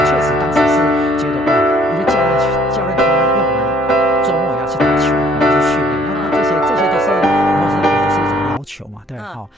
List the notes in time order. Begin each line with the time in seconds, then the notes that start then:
Already playing: D2 D3 D4 F#4 A4 E5
0.56 D4 F#4 A4 E5
1.46 D4 E4 A4 E5
1.53 F#4
2.07 C2 C3 C4 G4 B4 E5
2.98 C4 G4 B4 E5
3.89 C4 G4 B4 E5
4.80 D2 D3 D4 F#4 A4 E5
5.41 D4 F#4 A4 E5
6.32 D4 F#4 A4 E5
6.62 E5 A5
6.78 C#5 F#5
6.93 B4 E5
7.08 A4 D5
7.22 G1 G2 D4 G4 A#4 G5
7.83 D4 G4 A#4 G5